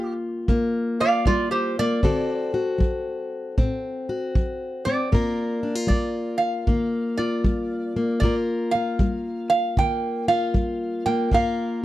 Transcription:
0.00 0.42 G3 medium
0.00 0.48 A#3 medium
0.00 0.99 F4 medium
0.00 0.13 G4 medium
0.48 1.20 D3 medium
0.48 1.77 A#3 medium
0.48 kick medium
1.00 2.01 F4 medium
1.00 1.25 D5 medium
1.00 1.25 F5 medium
1.26 1.99 G3 medium
1.26 1.50 F4 medium
1.26 1.51 D5 medium
1.26 kick medium
1.51 1.75 G4 medium
1.51 1.76 C5 medium
1.79 2.03 A#3 medium
1.79 2.53 D5 loud
2.03 2.75 D3 medium
2.03 3.57 C4 medium
2.03 2.53 F#4 medium
2.03 5.10 A4 medium
2.03 kick medium
2.54 4.08 F#4 medium
2.78 3.51 F#3 medium
2.78 kick medium
3.58 4.30 A2 medium
3.58 4.85 C4 medium
3.58 kick medium
4.09 5.09 F#4 medium
4.35 5.07 F#3 medium
4.35 kick medium
4.85 5.09 C4 medium
4.85 5.87 D5 medium
5.12 5.84 G2 medium
5.12 6.67 A#3 medium
5.12 5.63 F4 medium
5.12 8.24 A#4 medium
5.12 kick medium
5.63 5.75 D4 medium
5.75 7.17 F4 soft
5.87 6.60 G3 medium
5.87 6.41 D5 medium
5.87 kick medium
6.38 7.19 F5 medium
6.67 7.39 D3 medium
6.67 7.96 A#3 medium
6.67 kick medium
7.18 8.23 F4 medium
7.18 8.19 D5 medium
7.44 8.16 G3 medium
7.44 kick medium
7.96 8.23 A#3 medium
8.20 8.95 G2 medium
8.20 9.78 A#3 medium
8.20 8.75 F4 medium
8.20 8.34 D5 medium
8.20 kick medium
8.25 11.34 A#4 medium
8.71 10.28 F4 medium
8.71 9.49 F5 medium
8.99 9.72 G3 medium
8.99 kick medium
9.50 9.77 F5 medium
9.77 10.49 D3 medium
9.77 11.06 A#3 medium
9.77 10.28 G5 loud
9.77 kick medium
10.28 11.34 F4 medium
10.28 11.05 F5 medium
10.54 11.26 G3 medium
10.54 kick medium
11.06 11.32 A#3 medium
11.06 11.32 G5 medium
11.31 11.85 G2 medium
11.31 11.85 A#3 medium
11.31 11.83 F4 medium
11.31 11.85 A#4 medium
11.31 11.85 F5 medium
11.31 kick medium

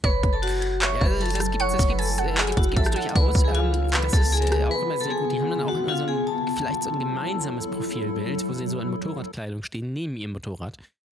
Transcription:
0.04 0.23 F#1 loud
0.04 3.12 F#3 medium
0.04 3.12 E4 medium
0.04 3.12 A4 medium
0.04 0.31 B4 loud
0.04 0.78 C#5 loud
0.04 0.32 B5 medium
0.04 kick loud
0.04 closed hi-hat medium
0.23 0.98 F#1 loud
0.23 kick loud
0.23 closed hi-hat medium
0.33 0.40 A4 medium
0.33 0.41 A5 medium
0.42 0.79 F#4 medium
0.42 0.80 F#5 medium
0.42 closed hi-hat medium
0.62 closed hi-hat medium
0.82 0.97 C#5 medium
0.82 1.18 E5 medium
0.82 0.97 C#6 medium
0.82 clap loud
0.82 closed hi-hat medium
1.01 1.76 F#1 loud
1.01 1.16 B4 medium
1.01 1.16 B5 medium
1.01 kick loud
1.21 1.57 A4 medium
1.21 1.58 A5 medium
1.21 closed hi-hat medium
1.26 closed hi-hat medium
1.30 closed hi-hat medium
1.35 closed hi-hat medium
1.40 cross-stick medium
1.40 closed hi-hat medium
1.60 1.87 C#5 loud
1.60 1.97 F#5 loud
1.60 1.88 C#6 medium
1.60 closed hi-hat medium
1.79 2.54 F#1 loud
1.79 kick loud
1.79 open hi-hat medium
1.88 1.96 B4 medium
1.88 1.97 B5 medium
1.99 2.35 A4 medium
1.99 2.17 G#5 medium
1.99 2.36 A5 medium
1.99 closed hi-hat medium
2.18 2.73 F#5 medium
2.18 closed hi-hat medium
2.37 2.52 G#4 medium
2.37 2.53 G#5 medium
2.37 clap loud
2.37 closed hi-hat soft
2.42 closed hi-hat medium
2.47 closed hi-hat medium
2.52 closed hi-hat medium
2.57 2.76 F#1 loud
2.57 2.72 F#4 medium
2.57 2.73 F#5 medium
2.57 kick loud
2.57 closed hi-hat medium
2.76 2.95 A1 loud
2.76 3.13 A4 medium
2.76 2.95 E5 medium
2.76 3.14 A5 medium
2.76 kick loud
2.76 closed hi-hat medium
2.86 cross-stick loud
2.96 3.14 F#5 medium
2.96 closed hi-hat medium
3.02 closed hi-hat medium
3.09 closed hi-hat medium
3.15 3.34 C#2 loud
3.15 6.24 C#3 medium
3.15 6.24 B3 medium
3.15 6.24 F4 medium
3.15 3.43 B4 loud
3.15 3.44 B5 medium
3.15 kick loud
3.15 closed hi-hat medium
3.35 4.10 C#2 loud
3.35 kick loud
3.35 closed hi-hat medium
3.44 3.52 G#4 medium
3.44 3.52 G#5 medium
3.55 3.91 F4 medium
3.55 3.92 F5 medium
3.55 closed hi-hat medium
3.74 closed hi-hat medium
3.93 4.08 B4 medium
3.93 4.09 B5 medium
3.93 clap loud
3.93 closed hi-hat medium
4.13 4.69 C#2 loud
4.13 4.28 A4 medium
4.13 4.28 A5 medium
4.13 kick loud
4.32 4.69 G#4 medium
4.32 4.69 G#5 medium
4.32 closed hi-hat medium
4.37 closed hi-hat medium
4.42 closed hi-hat medium
4.47 closed hi-hat medium
4.52 cross-stick medium
4.52 closed hi-hat medium
4.71 4.99 B4 loud
4.71 4.99 B5 medium
5.01 5.08 A4 medium
5.01 5.09 A5 medium
5.10 5.65 G#4 medium
5.10 5.66 G#5 medium
5.68 5.83 F#4 medium
5.68 5.84 F#5 medium
5.88 6.03 F4 medium
5.88 6.04 F5 medium
6.08 6.23 G#4 medium
6.08 6.23 G#5 medium
6.27 9.32 F#3 medium
6.27 9.32 E4 medium
6.27 9.32 A4 medium
6.27 7.40 A5 medium

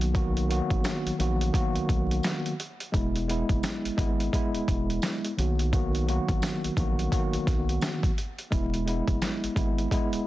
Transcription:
0.00 0.61 B1 loud
0.00 0.12 D#3 medium
0.00 0.12 F#3 medium
0.00 0.13 A#3 medium
0.00 0.13 B3 medium
0.00 0.13 F#4 medium
0.00 closed hi-hat soft
0.13 0.47 D#3 loud
0.13 0.47 F#3 medium
0.13 0.47 A#3 medium
0.13 0.48 B3 medium
0.13 0.48 F#4 loud
0.13 kick loud
0.13 closed hi-hat medium
0.37 closed hi-hat soft
0.49 1.14 D#3 medium
0.49 1.15 F#3 medium
0.49 1.15 A#3 medium
0.49 1.15 B3 medium
0.49 1.16 F#4 loud
0.49 closed hi-hat medium
0.70 0.83 G#1 medium
0.70 kick medium
0.70 closed hi-hat soft
0.84 snare loud
0.84 closed hi-hat loud
0.84 tambourine medium
1.06 1.11 A#1 medium
1.06 closed hi-hat medium
1.18 1.51 A#1 medium
1.18 1.52 D#3 loud
1.18 1.52 F#3 medium
1.18 1.52 A#3 medium
1.18 1.53 B3 medium
1.18 1.53 F#4 loud
1.18 closed hi-hat medium
1.41 closed hi-hat soft
1.53 2.51 D#3 medium
1.53 2.52 F#3 medium
1.53 2.52 A#3 loud
1.53 2.52 B3 medium
1.53 2.53 F#4 loud
1.53 kick loud
1.53 closed hi-hat loud
1.76 1.81 B1 medium
1.76 closed hi-hat medium
1.89 2.20 B1 medium
1.89 kick loud
1.89 closed hi-hat medium
2.11 closed hi-hat medium
2.23 snare loud
2.23 closed hi-hat medium
2.23 tambourine medium
2.46 closed hi-hat medium
2.60 closed hi-hat medium
2.80 closed hi-hat soft
2.92 3.44 E1 loud
2.92 3.26 G#3 loud
2.92 3.26 B3 medium
2.92 3.27 E4 loud
2.92 kick loud
2.92 closed hi-hat medium
3.16 closed hi-hat soft
3.28 3.94 G#3 medium
3.28 3.94 B3 medium
3.28 3.95 E4 loud
3.28 closed hi-hat medium
3.49 3.62 F#1 medium
3.49 kick medium
3.49 closed hi-hat soft
3.63 snare loud
3.63 closed hi-hat loud
3.63 tambourine medium
3.85 3.90 G#1 soft
3.85 closed hi-hat medium
3.97 4.29 G#1 medium
3.97 4.30 G#3 loud
3.97 4.31 B3 loud
3.97 4.32 E4 loud
3.97 kick loud
3.97 closed hi-hat medium
4.20 closed hi-hat soft
4.32 5.31 G#3 loud
4.32 5.31 B3 medium
4.32 5.32 E4 loud
4.32 kick medium
4.32 closed hi-hat loud
4.54 4.60 E1 medium
4.54 closed hi-hat medium
4.68 4.99 E1 loud
4.68 kick loud
4.68 closed hi-hat medium
4.90 closed hi-hat medium
5.02 snare loud
5.02 closed hi-hat medium
5.02 tambourine medium
5.25 closed hi-hat medium
5.37 6.19 B1 loud
5.37 5.70 D#3 medium
5.37 5.70 F#3 medium
5.37 5.71 A#3 medium
5.37 5.71 B3 medium
5.37 5.71 F#4 medium
5.37 closed hi-hat medium
5.59 closed hi-hat soft
5.72 6.05 D#3 loud
5.72 6.05 F#3 medium
5.72 6.06 A#3 medium
5.72 6.06 B3 loud
5.72 6.06 F#4 loud
5.72 kick loud
5.72 closed hi-hat medium
5.95 closed hi-hat soft
6.07 6.73 D#3 medium
6.07 6.73 F#3 medium
6.07 6.73 A#3 medium
6.07 6.74 B3 medium
6.07 6.74 F#4 loud
6.07 closed hi-hat medium
6.28 6.41 G#1 medium
6.28 kick medium
6.28 closed hi-hat soft
6.42 snare loud
6.42 closed hi-hat loud
6.42 tambourine medium
6.64 6.70 A#1 soft
6.64 closed hi-hat medium
6.77 7.08 A#1 loud
6.77 7.10 D#3 loud
6.77 7.10 F#3 medium
6.77 7.11 A#3 medium
6.77 7.11 B3 medium
6.77 7.11 F#4 loud
6.77 kick loud
6.77 closed hi-hat medium
6.99 closed hi-hat medium
7.11 8.10 D#3 medium
7.11 8.10 F#3 medium
7.11 8.10 A#3 loud
7.11 8.11 B3 medium
7.11 8.11 F#4 loud
7.11 kick medium
7.11 closed hi-hat loud
7.33 7.39 B1 soft
7.33 closed hi-hat medium
7.47 7.78 B1 medium
7.47 kick loud
7.47 snare soft
7.47 closed hi-hat medium
7.69 closed hi-hat medium
7.81 snare loud
7.81 closed hi-hat medium
7.81 tambourine medium
8.03 kick loud
8.03 closed hi-hat medium
8.18 closed hi-hat medium
8.38 closed hi-hat soft
8.51 9.02 E1 loud
8.51 8.84 G#3 loud
8.51 8.85 B3 medium
8.51 8.85 E4 loud
8.51 kick loud
8.51 closed hi-hat medium
8.74 closed hi-hat soft
8.86 9.52 G#3 medium
8.86 9.52 B3 medium
8.86 9.53 E4 loud
8.86 closed hi-hat medium
9.08 9.20 F#1 medium
9.08 kick medium
9.08 closed hi-hat soft
9.22 snare loud
9.22 closed hi-hat loud
9.22 tambourine medium
9.43 9.49 G#1 medium
9.43 closed hi-hat medium
9.55 9.87 G#1 loud
9.55 9.89 G#3 medium
9.55 9.89 B3 loud
9.55 9.90 E4 loud
9.55 kick loud
9.55 closed hi-hat medium
9.78 closed hi-hat soft
9.91 10.27 G#3 loud
9.91 10.27 B3 medium
9.91 10.27 E4 loud
9.91 kick medium
9.91 closed hi-hat loud
10.13 10.18 E1 medium
10.13 closed hi-hat medium

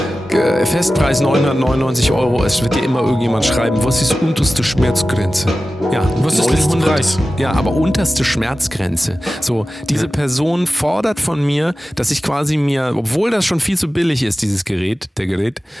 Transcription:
0.00 0.61 F#1 medium
0.00 0.30 F#3 medium
0.00 0.31 E4 medium
0.00 0.32 G#4 medium
0.00 0.34 A#4 medium
0.00 0.35 D#5 loud
0.00 2.04 F#5 soft
0.00 2.04 B5 medium
0.17 closed hi-hat soft
0.30 0.62 F#3 medium
0.30 0.62 E4 medium
0.30 0.63 G#4 medium
0.30 0.64 A#4 medium
0.30 closed hi-hat medium
0.35 0.64 D#5 loud
0.48 closed hi-hat soft
0.65 closed hi-hat medium
0.85 1.57 F#3 medium
0.85 1.57 E4 medium
0.85 1.58 G#4 medium
0.85 1.59 A#4 medium
0.90 0.93 D5 medium
0.97 1.47 G#1 medium
0.97 1.63 D#5 loud
0.97 kick medium
0.97 closed hi-hat medium
1.20 1.33 E4 medium
1.20 1.33 C#5 medium
1.20 closed hi-hat soft
1.34 1.53 C#4 medium
1.34 1.53 A#4 medium
1.34 cross-stick loud
1.34 closed hi-hat medium
1.55 2.01 G#4 medium
1.67 kick medium
1.67 closed hi-hat medium
1.91 closed hi-hat soft
2.02 2.50 G#1 medium
2.02 2.66 G#3 medium
2.02 2.66 F#4 medium
2.02 2.67 A#4 medium
2.02 kick loud
2.02 closed hi-hat medium
2.07 2.68 B4 medium
2.22 closed hi-hat soft
2.38 kick medium
2.38 closed hi-hat medium
2.57 2.69 A#1 medium
2.57 closed hi-hat soft
2.71 2.92 D#5 medium
2.71 2.92 A#5 medium
2.71 cross-stick medium
2.71 closed hi-hat medium
2.93 3.25 D#5 medium
2.93 3.25 G#5 medium
3.06 3.35 G#1 medium
3.06 closed hi-hat medium
3.24 3.60 F#5 medium
3.24 closed hi-hat soft
3.28 3.60 C#5 medium
3.40 3.57 C#2 medium
3.40 3.56 C#3 medium
3.40 3.57 B3 medium
3.40 3.58 E4 medium
3.40 closed hi-hat medium
3.45 3.59 D#5 medium
3.60 4.32 C#3 medium
3.60 4.33 B3 medium
3.60 4.34 E4 medium
3.60 muted fingered electric bass stroke soft
3.65 4.35 D#5 medium
3.74 4.04 B1 medium
3.74 closed hi-hat medium
3.96 closed hi-hat soft
4.10 cross-stick loud
4.10 closed hi-hat medium
4.42 4.73 G1 medium
4.42 kick loud
4.42 closed hi-hat medium
4.66 closed hi-hat soft
4.78 6.16 F#1 medium
4.78 5.41 F#3 medium
4.78 5.42 E4 medium
4.78 5.42 G#4 medium
4.78 5.43 A#4 medium
4.78 kick loud
4.78 closed hi-hat medium
4.82 5.44 D#5 medium
5.14 closed hi-hat medium
5.33 closed hi-hat soft
5.47 cross-stick medium
5.47 closed hi-hat medium
5.68 closed hi-hat soft
5.80 6.12 F#3 medium
5.80 6.13 E4 medium
5.80 6.14 G#4 medium
5.80 6.14 A#4 medium
5.80 closed hi-hat medium
5.85 6.15 F#5 medium
6.00 kick medium
6.00 closed hi-hat soft
6.16 6.46 G#1 medium
6.16 closed hi-hat medium
6.34 7.07 F#3 medium
6.34 7.08 E4 medium
6.34 7.08 G#4 medium
6.34 7.09 A#4 medium
6.34 closed hi-hat soft
6.39 6.87 F#5 medium
6.51 6.81 F#1 medium
6.51 kick medium
6.51 closed hi-hat medium
6.71 closed hi-hat soft
6.85 7.20 F#2 medium
6.85 cross-stick loud
6.85 closed hi-hat medium
7.06 7.19 A#5 soft
7.06 7.19 E6 medium
7.18 7.49 F#1 medium
7.18 7.39 G#5 medium
7.18 7.39 C#6 medium
7.18 kick loud
7.18 closed hi-hat medium
7.42 11.71 C#3 medium
7.42 7.74 E5 soft
7.42 7.73 A#5 medium
7.42 closed hi-hat soft
7.52 11.76 C#2 medium
7.52 11.75 B3 medium
7.52 kick medium
7.59 11.78 E4 medium
7.65 11.81 D#5 medium
9.26 cross-stick medium

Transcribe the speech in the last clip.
äh, Festpreis 999 Euro, es wird dir immer irgendjemand schreiben, was ist unterste Schmerzgrenze? Ja, Was ist der letzte Preis? Ja, aber unterste Schmerzgrenze. So, diese Person fordert von mir, dass ich quasi mir, obwohl das schon viel zu billig ist, dieses Gerät, der Gerät,